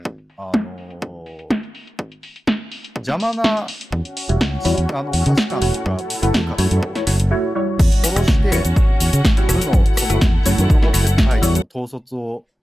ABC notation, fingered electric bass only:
X:1
M:4/4
L:1/16
Q:1/4=124
K:Edor
V:1 name="Fingered electric bass" clef=bass
z16 | z16 | E,, z2 E,,, C,, z E,, E,, z2 E,, C, z2 E,,, z | F,, z2 F,,, E,, z F,, F,, z2 F,,,2 z4 |
E,, z2 E,,, C,, z E,, E,, z2 E,, C, z2 E,,, z | F,, z2 F,,, E,, z F,, F,, z2 F,,,2 z2 E,, z |]